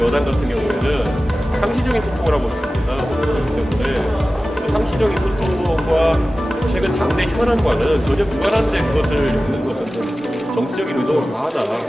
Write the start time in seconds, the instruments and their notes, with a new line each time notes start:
Already playing: analog synth pad D3 A3 B3
0.08 analog synth bass B1, synth arpeggio sound F#4, djembe slap, muted conga, cabasa
0.21 djembe tone, djembe bass, cabasa
0.33 synth arpeggio sound D4, kick, closed hi-hat, muted conga, cabasa
0.46 closed hi-hat
0.57 synth arpeggio sound A3, synth keys B3 D4 F#4 A4 D5, muted conga, djembe tone, cabasa
0.70 cross-stick, closed hi-hat, cabasa
0.81 analog synth bass B1, synth arpeggio sound D4, kick, closed hi-hat, cabasa
0.94 muted conga, djembe slap
1.05 analog synth bass A1, synth keys B3 D4 F#4 A4 D5, synth arpeggio sound F#4, mid tom, djembe tone, high conga, low conga, cabasa
1.18 analog synth bass D2, kick, closed hi-hat, muted conga, cabasa
1.30 synth arpeggio sound B4, kick, cross-stick, closed hi-hat, djembe tone, cabasa
1.42 closed hi-hat, djembe slap, muted conga, low conga
1.53 analog synth bass F#1, synth arpeggio sound B4, mid tom, djembe slap, low conga, cabasa
1.66 closed hi-hat, cabasa
1.77 analog synth bass B1, analog synth pad E3 D4, synth arpeggio sound B3, kick, closed hi-hat, muted conga, cabasa
1.91 cross-stick, closed hi-hat, high conga
2.02 analog synth bass B1, synth arpeggio sound F#3, muted conga, cabasa
2.15 djembe tone, high conga, cabasa
2.26 synth arpeggio sound D4, kick, closed hi-hat, muted conga, cabasa
2.50 synth arpeggio sound B3, synth keys E4 A4 D5, muted conga, djembe tone, cabasa
2.63 cross-stick, closed hi-hat, cabasa
2.75 synth arpeggio sound B3, kick, closed hi-hat, high conga, cabasa
2.88 muted conga
2.98 synth arpeggio sound F#4, djembe slap, low conga, cabasa
3.12 synth keys E4 A4 D5, muted conga, djembe bass, cabasa
3.23 synth arpeggio sound D4, kick, cross-stick, closed hi-hat, cabasa
3.36 analog synth bass B1, closed hi-hat, mid tom, muted conga, djembe slap, low conga
3.47 analog synth bass F#1, synth arpeggio sound A3, djembe slap, djembe tone, cabasa
3.60 analog synth bass B1, djembe tone, djembe bass, cabasa
3.71 analog synth bass B1, synth arpeggio sound B3, kick, closed hi-hat, muted conga, low conga, djembe bass, cabasa
3.85 cross-stick, closed hi-hat, high conga
3.96 analog synth bass B1, synth arpeggio sound F#4, djembe slap, muted conga, cabasa
4.08 djembe tone, djembe bass, cabasa
4.20 synth arpeggio sound D4, kick, closed hi-hat, muted conga, cabasa
4.44 synth arpeggio sound A3, synth keys E4 A4 D5, muted conga, djembe tone, cabasa
4.57 cross-stick, closed hi-hat, cabasa
4.68 analog synth bass B1, synth arpeggio sound D4, kick, closed hi-hat, cabasa
4.81 djembe slap, muted conga
4.92 synth arpeggio sound B3, mid tom, high conga, djembe tone, low conga, cabasa
5.05 synth keys E4 A4 D5, muted conga, cabasa
5.16 analog synth bass F#1, synth arpeggio sound B3, kick, cross-stick, closed hi-hat, djembe tone, cabasa
5.29 closed hi-hat, djembe slap, muted conga, low conga
5.40 analog synth bass D2, synth arpeggio sound A3, mid tom, djembe slap, low conga, cabasa
5.54 cabasa
5.65 analog synth bass B1, synth arpeggio sound B3, kick, closed hi-hat, muted conga, cabasa
5.77 cross-stick, closed hi-hat, high conga
5.89 analog synth bass B1, synth arpeggio sound F#3, muted conga, cabasa
6.02 high conga, djembe tone, cabasa
6.13 synth arpeggio sound D4, kick, closed hi-hat, muted conga, cabasa
6.38 synth arpeggio sound B3, synth keys E4 A4 D5, muted conga, djembe tone, cabasa
6.51 cross-stick, closed hi-hat, cabasa
6.62 synth arpeggio sound B3, kick, closed hi-hat, high conga, cabasa
6.75 muted conga
6.86 synth arpeggio sound F#4, djembe slap, low conga, cabasa
6.99 synth keys E4 A4 D5, muted conga, djembe bass, cabasa
7.10 synth arpeggio sound D4, kick, cross-stick, closed hi-hat, cabasa
7.23 analog synth bass B1, closed hi-hat, mid tom, muted conga, djembe slap, low conga
7.34 analog synth bass F#1, synth arpeggio sound A3, djembe slap, djembe tone, cabasa
7.47 analog synth bass B1, djembe tone, djembe bass, cabasa
7.58 analog synth bass B1, synth arpeggio sound B3, kick, closed hi-hat, muted conga, djembe bass, low conga, cabasa
7.72 cross-stick, closed hi-hat, high conga
7.82 analog synth bass B1, synth arpeggio sound F#4, muted conga, djembe slap, cabasa
7.96 closed hi-hat, djembe tone, high conga, djembe bass, cabasa
8.07 synth arpeggio sound D4, kick, closed hi-hat, muted conga, cabasa
8.20 closed hi-hat
8.31 synth arpeggio sound A3, synth keys E4 A4 D5, muted conga, djembe tone, cabasa
8.44 cross-stick, closed hi-hat, cabasa
8.55 analog synth bass B1, synth arpeggio sound D4, kick, closed hi-hat, cabasa
8.68 closed hi-hat, djembe slap, muted conga
8.79 synth arpeggio sound B3, synth keys E4 A4 D5, mid tom, djembe tone, high conga, low conga, cabasa
8.92 kick, muted conga, cabasa
9.04 synth arpeggio sound B3, kick, cross-stick, closed hi-hat, djembe tone, cabasa
9.17 closed hi-hat, high tom, djembe slap, muted conga, low conga
9.28 analog synth bass F#1, synth arpeggio sound A3, mid tom, djembe slap, low conga, cabasa
9.41 mid tom, high conga, cabasa
9.52 analog synth pad B2 F#3 C#4 D4, synth arpeggio sound B3, cabasa
9.76 synth arpeggio sound F#3, cabasa
9.89 cabasa
10.00 synth arpeggio sound D4, cabasa
10.25 synth keys B3 D4 F#4 A4 D5, synth arpeggio sound B3, cabasa
10.38 cabasa
10.49 synth arpeggio sound B3, cabasa
10.73 synth arpeggio sound F#4, cabasa
10.86 synth keys B3 D4 F#4 A4 D5, cabasa
10.97 synth arpeggio sound D4, cabasa
11.10 mid tom
11.22 synth arpeggio sound A3, cabasa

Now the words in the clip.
여당 같은 경우에는 상시적인 소통을 하고 있습니다. 뭐 그렇기 때문에 그 상시적인 소통과 최근 당내 현안과는 전혀 무관한데 그것을 엮는 것은 좀 정치적인 의도가 과하다